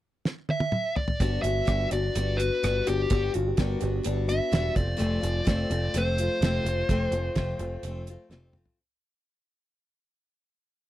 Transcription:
0.25 snare
0.49 lead electric guitar E5, high tom
0.60 high tom
0.72 mid tom
0.96 lead electric guitar D5, floor tom
1.08 floor tom
1.20 picked electric bass G1, steel-string acoustic guitar G3 B3 D4 F#4, lead electric guitar D5, kick, closed hi-hat
1.42 picked electric bass G1, steel-string acoustic guitar B3 D4 F#4, lead electric guitar E5, closed hi-hat
1.65 picked electric bass G1, steel-string acoustic guitar G3 B3 D4 F#4, kick, cross-stick, closed hi-hat
1.91 picked electric bass G1, steel-string acoustic guitar B3 D4 F#4, lead electric guitar D5, closed hi-hat
2.15 picked electric bass G1, steel-string acoustic guitar G3 B3 D4 F#4, closed hi-hat
2.37 steel-string acoustic guitar D4 F#4, lead electric guitar B4, closed hi-hat
2.42 steel-string acoustic guitar B3
2.63 picked electric bass G1, steel-string acoustic guitar G3 B3 D4 F#4, cross-stick, closed hi-hat
2.86 picked electric bass G1, steel-string acoustic guitar B3 D4 F#4, lead electric guitar G4, closed hi-hat
3.10 picked electric bass G1, steel-string acoustic guitar G3 B3 D4 F#4, kick, closed hi-hat
3.34 picked electric bass G1, steel-string acoustic guitar B3 D4 F#4, upright piano F4, closed hi-hat
3.47 upright piano G4
3.57 picked electric bass G1, steel-string acoustic guitar G3 B3 D4 F#4, upright piano A#4, kick, snare, closed hi-hat
3.80 picked electric bass G1, upright piano B3 G4, steel-string acoustic guitar B3 D4 F#4, closed hi-hat
4.03 picked electric bass G1, steel-string acoustic guitar G3 B3 D4 F#4, closed hi-hat
4.28 steel-string acoustic guitar B3 D4 F#4, lead electric guitar E5, closed hi-hat
4.52 picked electric bass E1, steel-string acoustic guitar G3 B3 D4 F#4, snare, closed hi-hat
4.75 picked electric bass F1, steel-string acoustic guitar F3 A3 C4 F4, lead electric guitar D5, kick, closed hi-hat
4.97 picked electric bass F1, steel-string acoustic guitar F2 C3 F3 A3 C4 F4, closed hi-hat
5.20 picked electric bass F1, steel-string acoustic guitar F3 A3 C4 F4, closed hi-hat
5.45 picked electric bass F1, steel-string acoustic guitar F2 C3 F3 A3 C4 F4, lead electric guitar D5, kick, snare, closed hi-hat
5.70 picked electric bass F1, steel-string acoustic guitar F3 A3 C4 F4, closed hi-hat
5.94 picked electric bass F1, steel-string acoustic guitar F3 A3 C4 F4, lead electric guitar C5, closed hi-hat
6.18 steel-string acoustic guitar A3 C4 F4, closed hi-hat
6.23 steel-string acoustic guitar F3
6.41 picked electric bass F1, steel-string acoustic guitar F2 C3 F3, snare, closed hi-hat
6.45 steel-string acoustic guitar A3 C4 F4
6.65 picked electric bass F1, steel-string acoustic guitar F3 A3 C4 F4, closed hi-hat
6.89 picked electric bass F1, steel-string acoustic guitar F2 C3 F3 A3 C4 F4, kick, closed hi-hat
7.11 picked electric bass F1, steel-string acoustic guitar F3 A3 C4 F4, closed hi-hat
7.35 picked electric bass F1, steel-string acoustic guitar F2 C3 F3 A3 C4 F4, kick, snare, closed hi-hat
7.59 picked electric bass F1, steel-string acoustic guitar F3 A3 C4 F4, closed hi-hat
7.83 picked electric bass F1, steel-string acoustic guitar F3 A3, closed hi-hat
7.88 steel-string acoustic guitar C4 F4
8.07 steel-string acoustic guitar C4 F4, closed hi-hat
8.11 steel-string acoustic guitar F3 A3
8.30 picked electric bass F1, steel-string acoustic guitar F2 C3 F3 A3 C4 F4, snare
8.53 steel-string acoustic guitar F3 A3 C4 F4, mid tom
8.65 floor tom

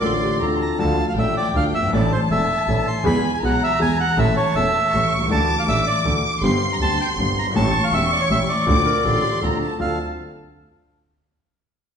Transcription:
Already playing: bandoneon D5
0.01 grand piano A1 A2 D3 A3 C4 F4, double bass A1, clarinet A4, violin section C6
0.23 clarinet G4
0.39 double bass D2, grand piano D2 D3 A3 C4, clarinet A4, violin section A#5
0.43 grand piano F4
0.59 violin section A5, bandoneon A#5
0.78 double bass D2, grand piano D2 D3 F3 A3 D4 A4, violin section F5, bandoneon A5
1.09 bandoneon F5
1.15 double bass A1, grand piano A1 A2 F3 A3 D4 A4, bandoneon E5, violin section G5
1.37 bandoneon D5
1.54 double bass D2, grand piano D2 D3 F3 A3 D4 A4, bandoneon F5
1.74 double bass G1, bandoneon E5
1.80 grand piano F#1 G1
1.88 grand piano G#1, double bass A1, violin section A5
1.92 grand piano A1 A2 E3 A3 D4 A4, bandoneon D5
2.12 bandoneon C5
2.31 double bass E1, grand piano E1 E2 E3 A3 D4 A4, bandoneon E5
2.68 double bass A1, grand piano A1 A2 E3 A3 D4 A4
2.88 bandoneon C6
3.04 double bass E2, grand piano E2 E3 G#3 B3 G#4, violin section G#5, bandoneon B5
3.34 bandoneon G#5
3.42 double bass B1, grand piano B1 B2 E3 G#3 B3 G#4, bandoneon F#5, violin section A#5
3.63 bandoneon E5
3.79 grand piano E2 E3 G#3 B3 G#4, double bass E2, bandoneon G#5
4.00 bandoneon F#5
4.17 double bass A1, grand piano A1 A2 E3 A3 C#4 A4, bandoneon E5, violin section A5
4.37 bandoneon C#5
4.55 double bass E1, grand piano E1 E2 E3 A3 C#4 A4, bandoneon E5
4.92 double bass A1, grand piano A1 A2 E3 A3 C#4 A4, violin section C#6
5.11 double bass C2, bandoneon C#6
5.16 grand piano B1
5.21 grand piano C2
5.26 grand piano C#2 D2 D3 E3 D4
5.30 double bass D2, grand piano A3 A4, bandoneon A5, violin section D6
5.59 bandoneon F5
5.67 grand piano A1 A2 E3 A3 D4 A4, double bass A1, bandoneon E5
5.87 bandoneon D5
6.05 double bass D2, grand piano D2 D3 E3 A3 D4 A4
6.26 bandoneon D6
6.42 double bass G1, grand piano G1 G2 D3 G3 C4 G4, violin section C6, bandoneon C6
6.73 bandoneon A#5
6.80 double bass D2, grand piano D2 D3 G3 C4 G4, bandoneon A5
7.01 bandoneon G5
7.17 double bass G1, grand piano G1 G2 D3 G3 C4 G4
7.36 double bass G1, bandoneon A#5
7.42 grand piano F#1 G1
7.51 grand piano G#1 A1 E3 A3, double bass A1
7.55 grand piano A2 C#4 G4, bandoneon A5, violin section C#6
7.84 bandoneon F5
7.92 double bass E1, grand piano E1 E2 E3 A3 C#4 G4, bandoneon E5
8.12 bandoneon D5
8.21 bandoneon C#5
8.30 double bass A1, grand piano A1 A2 E3 A3 C#4 G4, bandoneon E5
8.49 bandoneon D5
8.66 double bass D2, grand piano D2 D3 A3 C4 F4, violin section D6
8.85 clarinet A#4
9.03 grand piano A1 A2 D3 A3 C4 F4, double bass A1, clarinet A4, violin section C6
9.23 clarinet G4
9.41 grand piano D2 D3 A3 C4 F4, double bass D2, clarinet A4, violin section A#5
9.62 violin section A5
9.79 grand piano D2 C4 D4 F4, double bass D2, clarinet A4, bandoneon F5, violin section A5

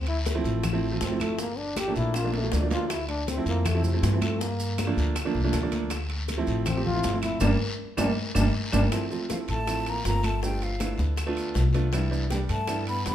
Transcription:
Already playing: upright bass D2
0.07 trombone E4, high conga, high timbale
0.26 high bongo, high conga, high timbale, short guiro, maracas
0.35 upright piano F3 A3 C4 E4
0.44 upright bass A1, high conga, short guiro, maracas
0.64 high bongo, high conga, low conga, high timbale, long guiro, claves, maracas
0.73 upright piano F3 A3 C4 E4
0.92 upright piano F3 A3 C4 F4
1.01 upright bass G1, trombone C4, high bongo, low bongo, high conga, high timbale, low timbale, short guiro, maracas
1.11 upright piano F3 A3 C4 E4
1.20 trombone A3, high conga, high timbale, short guiro, claves, maracas
1.39 trombone A#3, high bongo, high conga, long guiro, maracas
1.57 trombone D4, high bongo, high conga
1.76 trombone G4, high bongo, high conga, high timbale, short guiro, claves, maracas
1.87 upright piano F3 A3 A#3 D4
1.95 upright bass A#1, trombone E4, high conga, short guiro, maracas
2.14 trombone F4, high bongo, high conga, high timbale, long guiro, claves, maracas
2.24 upright piano F3 A3 A#3 D4
2.33 trombone A3, high bongo, high conga, high timbale
2.43 upright piano F3 A3 A#3 F4
2.52 upright bass D2, trombone D4, high bongo, low bongo, high conga, low timbale, short guiro, maracas
2.62 upright piano F3 A3 A#3 D4
2.71 trombone F4, high bongo, high conga, low timbale, short guiro, maracas
2.90 trombone E4, high bongo, high conga, high timbale, long guiro, claves, maracas
3.08 trombone D4, high conga, high timbale
3.27 trombone C4, high bongo, high conga, high timbale, short guiro, maracas
3.37 upright piano F3 A3 C4 E4
3.46 upright bass F2, trombone A#3, high conga, short guiro, maracas
3.65 trombone A3, high bongo, high conga, low conga, high timbale, long guiro, claves, maracas
3.74 upright piano F3 A3 C4 E4
3.83 trombone C3, high conga, low conga, maracas
3.93 upright piano F3 A3 C4 E4
4.02 upright bass G2, trombone E3, high bongo, low bongo, high conga, high timbale, low timbale, short guiro, maracas
4.13 upright piano F3 A3 C4 E4
4.21 trombone A3, high conga, high timbale, short guiro, claves, maracas
4.40 trombone A#3, high bongo, high conga, long guiro, maracas
4.60 high bongo, high conga, maracas
4.78 high bongo, high conga, high timbale, short guiro, claves, maracas
4.87 upright piano F3 A3 A#3 D4
4.97 upright bass D2, high conga, short guiro, maracas
5.15 high bongo, high conga, high timbale, long guiro, claves, maracas
5.25 upright piano F3 A3 A#3 D4
5.35 upright bass C2, high bongo, high conga
5.44 upright piano F3 A3 A#3 D4
5.53 upright bass D2, high bongo, low bongo, high timbale, short guiro, maracas
5.63 upright piano F3 A3 A#3 D4
5.72 high bongo, high conga, high timbale, short guiro, maracas
5.90 high bongo, high conga, high timbale, long guiro, claves, maracas
6.10 high conga, high timbale
6.28 high bongo, high conga, high timbale, short guiro, maracas
6.37 upright piano F3 A3 C4 E4
6.47 upright bass A1, high conga, short guiro, maracas
6.66 trombone C4, high bongo, high conga, low conga, high timbale, long guiro, claves, maracas
6.76 upright piano F3 A3 C4 G4
6.85 trombone F4, high conga, low conga
6.94 upright piano F3 A3 C4 E4
7.03 upright bass G1, high bongo, low bongo, high conga, high timbale, short guiro, maracas
7.12 upright piano F3 A3 C4 E4
7.22 trombone E4, high conga, high timbale, short guiro, claves, maracas
7.40 upright bass G1, upright piano G3 A#3 D4, trombone D4, low bongo, high conga, high timbale, long guiro, claves, maracas
7.97 upright bass G1, upright piano G3 A#3 D4, trombone D4, low bongo, high conga, high timbale, long guiro, claves, maracas
8.35 upright bass G1, upright piano G3 A#3 D4, trombone D4, low bongo, high conga, high timbale, long guiro, claves, maracas
8.72 upright bass G1, upright piano G3 A#3 D4, trombone D4, low bongo, high conga, high timbale, long guiro, claves, maracas
8.92 upright piano F3 A3 C4 E4, high bongo, high timbale, long guiro, claves, maracas
9.10 upright piano F3 A3 C4 F4, high conga, maracas
9.29 upright piano F3 A3 C4 E4, trombone F3, flute F5, high bongo, high conga, high timbale, short guiro, maracas
9.48 upright bass A1, trombone A3, flute A5, high conga, high timbale, short guiro, maracas
9.67 upright piano F3 A3 C4 E4, high bongo, high conga, high timbale, long guiro, claves, maracas
9.86 trombone A#3, flute A#5, high conga, high timbale, maracas
10.04 upright bass G1, upright piano F3 A3 C4 F4, trombone A#3, flute A#5, high bongo, low bongo, high conga, high timbale, short guiro, maracas
10.23 trombone A3, flute A5, high conga, high timbale, short guiro, claves, maracas
10.42 trombone G3, upright piano A3 B3 D4 F4, flute G5, high bongo, high conga, long guiro, maracas
10.61 trombone F3, flute F5, high bongo, high conga, high timbale, maracas
10.79 upright piano A3 B3 D4 E4, high bongo, high conga, high timbale, short guiro, claves, maracas
10.98 upright bass D2, high bongo, high conga, short guiro, maracas
11.16 high bongo, high conga, high timbale, long guiro, claves, maracas
11.26 upright piano A3 B3 D4 F4
11.37 high conga, high timbale, maracas
11.54 upright bass C2, high bongo, low bongo, high conga, low timbale, short guiro, maracas
11.73 upright piano A3 B3 D4 F4, high bongo, high conga, high timbale, short guiro, maracas
11.92 upright piano G3 B3 D4 E4, high bongo, high conga, high timbale, long guiro, claves, maracas
12.11 upright piano G3 B3 D4 E4, high conga, maracas
12.30 upright piano G3 B3 D4 G4, trombone G3, flute G5, high bongo, high conga, high timbale, short guiro, maracas
12.49 upright bass G2, trombone A3, flute A5, high conga, high timbale, short guiro, maracas
12.68 upright piano G3 B3 D4 E4, high bongo, high conga, high timbale, long guiro, claves, maracas
12.87 trombone B3, flute B5, high conga, high timbale, maracas
13.05 upright bass F2, upright piano G3 B3 D4 G4, trombone B3, flute B5, high bongo, low bongo, high conga, high timbale, low timbale, short guiro, maracas

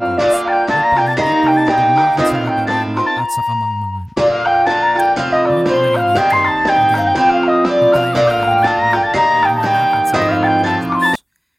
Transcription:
Already playing: bouzouki A2 F3 C4 F4, flute F5
0.00 tin whistle F6
0.18 bouzouki A#2 D3 A#3 F4, flute D5, tin whistle D6, bodhran
0.33 flute F5
0.47 flute G5, tin whistle A6, bodhran
0.52 tin whistle G6
0.67 bouzouki A#2 D3 A#3 F4, flute A5, tin whistle A6, bodhran
0.83 flute A#5, tin whistle A#6
0.96 bouzouki D3 A#3 F4, flute G5, tin whistle G6, bodhran
1.08 flute A5, tin whistle A6
1.17 bouzouki G2 D#3 A#3 D#4, flute A#5, tin whistle C7, bodhran
1.22 tin whistle A#6
1.46 flute G5, tin whistle G6, bodhran
1.57 flute A5, tin whistle A6
1.67 bouzouki G2 D#3 A#3 D#4, flute G5, tin whistle A6, bodhran
1.73 tin whistle G6
1.96 bouzouki D#3 A#3 D#4, bodhran
2.17 bouzouki A2 D#3 C4 F4, flute D#5, tin whistle D#6, bodhran
2.33 flute F5, tin whistle F6
2.46 flute G5, tin whistle G6, bodhran
2.67 bouzouki A2 D#3 C4 F4, flute A5, tin whistle A6, bodhran
2.96 bouzouki D#3 C4 F4, flute C6, bodhran
3.06 flute A5, tin whistle A6
3.18 flute A#5
4.16 upright bass A#1, bouzouki A#2 D3 A#3 F4, flute D5, tin whistle D6, bodhran
4.31 flute F5, tin whistle F6
4.45 flute G5, tin whistle G6, bodhran
4.66 bouzouki A#2 D3 A#3, flute A5, tin whistle A6, bodhran
4.70 bouzouki F4
4.83 flute A#5
4.95 bouzouki D3 A#3 F4, flute G5, tin whistle A6, bodhran
5.00 tin whistle G6
5.16 upright bass F1, bouzouki A2 F3 C4 F4, flute F5, tin whistle F6, bodhran
5.32 flute D#5, tin whistle D#6
5.45 flute D5, tin whistle E6, bodhran
5.49 tin whistle D6
5.66 bouzouki A2 F3 C4 F4, flute C5, tin whistle D6, bodhran
5.71 tin whistle C6
5.94 flute F5, tin whistle G6, bodhran
5.99 tin whistle F6
6.15 upright bass D#2, bouzouki G2 D#3 C4 D#4, flute G5, tin whistle G6, bodhran
6.31 flute C6, tin whistle C7
6.44 flute A5, tin whistle A6, bodhran
6.65 bouzouki G2 D#3 C4 D#4, tin whistle G6, bodhran
6.69 flute G5
6.94 bouzouki C4 D#4, flute F5, bodhran
6.98 bouzouki D#3
7.05 flute G5, tin whistle G6
7.15 upright bass F2, bouzouki A2 F3 C4 F4, flute G5, tin whistle G6, bodhran
7.29 flute F5, tin whistle F6
7.43 tin whistle F6, bodhran
7.48 flute D#5, tin whistle D#6
7.64 bouzouki A2 F3 C4 F4, tin whistle E6, bodhran
7.69 flute D5, tin whistle D6
7.92 bouzouki C4 F4, tin whistle F6, bodhran
7.97 bouzouki F3, flute F5
8.13 upright bass A#1, bouzouki A#2 D3 A#3, tin whistle D6, bodhran
8.17 bouzouki F4, flute D5
8.27 tin whistle F6 G6
8.33 flute F5
8.43 bodhran
8.48 flute G5
8.63 bouzouki A#2 D3 A#3, flute A5, tin whistle A6, bodhran
8.67 bouzouki F4
8.78 flute A#5, tin whistle A#6
8.93 bouzouki D3 A#3 F4, flute G5, tin whistle G6, bodhran
9.03 flute A5, tin whistle A6
9.14 upright bass D#2, bouzouki G2 D#3 A#3 D#4, flute A#5, tin whistle C7, bodhran
9.18 tin whistle A#6
9.42 flute G5, tin whistle A6, bodhran
9.46 tin whistle G6
9.56 flute A5
9.63 bouzouki G2 D#3 A#3 D#4, flute G5, tin whistle G6, bodhran
9.93 bodhran
10.13 upright bass F2, bouzouki A2 D#3 C4 F4, flute D#5, tin whistle D#6, bodhran
10.28 flute F5, tin whistle F6
10.43 flute G5, tin whistle A6, bodhran
10.47 tin whistle G6
10.63 bouzouki A2 D#3 C4 F4, flute A5, tin whistle A6, bodhran
10.89 flute D6, bodhran
10.95 flute C6
11.02 flute A5, tin whistle A6

